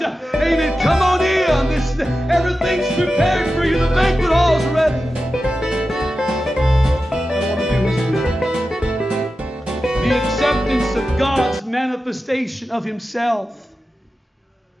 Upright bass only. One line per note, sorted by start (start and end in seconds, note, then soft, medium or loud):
0.34 0.80 G1 medium
0.91 1.36 D2 medium
1.48 1.93 E1 medium
2.05 2.50 B1 medium
2.62 3.07 G1 medium
3.18 3.42 G1 medium
3.46 3.70 F#1 medium
3.74 4.19 E1 medium
4.31 4.76 B1 medium
4.87 5.32 E1 medium
5.44 5.89 A1 medium
6.00 6.45 D2 medium
6.57 6.80 C2 medium
6.84 7.08 D2 medium
7.13 7.58 E2 medium
7.69 8.14 B1 medium
8.26 8.71 E2 medium
8.82 9.27 A2 medium
9.39 9.84 D2 medium
9.95 10.40 A1 medium
10.51 10.96 G1 medium
11.08 11.53 D2 medium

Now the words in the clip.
Amen. Come on in. This everything's prepared for you. The banquet hall's ready. I want to do His will. The acceptance of God's manifestation of Himself